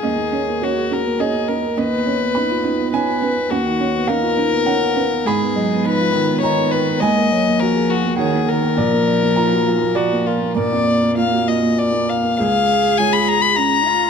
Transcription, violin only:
X:1
M:3/4
L:1/16
Q:1/4=103
K:Ebm
V:1 name="Violin"
A4 G2 B2 A2 B2 | =B8 B4 | ^F4 B8 | A4 c4 d2 c2 |
e4 B2 G2 A2 B2- | B8 G2 F2 | =d4 f2 e2 d2 f2 | f4 a c' b c' b4 |]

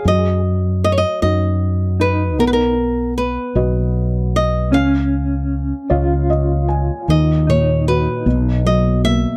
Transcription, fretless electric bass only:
X:1
M:6/8
L:1/8
Q:3/8=51
K:D#m
V:1 name="Fretless electric bass" clef=bass
F,,3 F,,3 | B,,,3 B,,,3 | C,,3 C,,3 | D,,3 B,,,3 |]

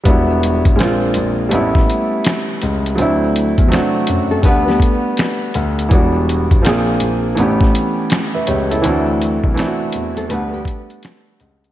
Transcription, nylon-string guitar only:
X:1
M:4/4
L:1/16
Q:"Swing 16ths" 1/4=82
K:D
V:1 name="Nylon-string guitar"
z16 | z6 z [=CA] [DB] [B,G]6 z | z16 | z6 z [=CA] [DB] [B,G]6 z |]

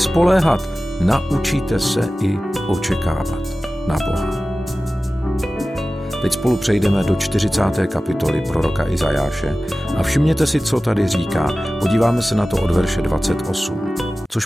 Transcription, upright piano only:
X:1
M:4/4
L:1/16
Q:"Swing 16ths" 1/4=84
K:Edor
V:1 name="Upright piano"
[G,DF]6- [G,DF] [G,DF]3 [G,DF]3 [G,DF]3- | [G,DF]6- [G,DF] [G,DF]6 [G,DF]2 [C,A,E]- | [C,A,E]6- [C,A,E] [A,CE]3 [A,CE]3 [C,A,E]3- | [C,A,E]6- [C,A,E] [A,CE]6 [A,CE]2 [G,DF]- |
[G,DF]6- [G,DF] [G,DF]3 [G,DF]3 [G,DF]3 |]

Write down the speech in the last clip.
spoléhat, naučíte se i očekávat na Boha. Teď spolu přejdeme do 40. kapitoly proroka Izajáše a všimněte si, co tady říká. Podíváme se na to od verše 28. Což